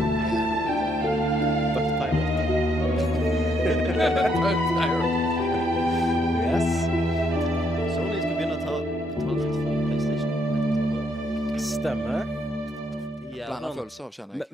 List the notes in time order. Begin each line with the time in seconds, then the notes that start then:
Already playing: D2 A5
0.32 E4
0.69 D4 G5
1.04 A4 F5
1.40 D4
1.76 A4
2.12 D#2 D#5
2.48 F#4
2.84 B3 C#5
3.20 A4 D#5
3.59 B3
3.94 A4 F#5
4.32 E2 B5
4.70 E4
5.03 B3 A5
5.39 G4 G5
5.76 B3
6.15 G4
6.52 E2 E5
6.93 E4
7.34 D4 D5
7.78 A4 E5
8.23 D4
8.70 A4
9.15 D2 D5
9.24 D3
9.30 E4
9.37 A4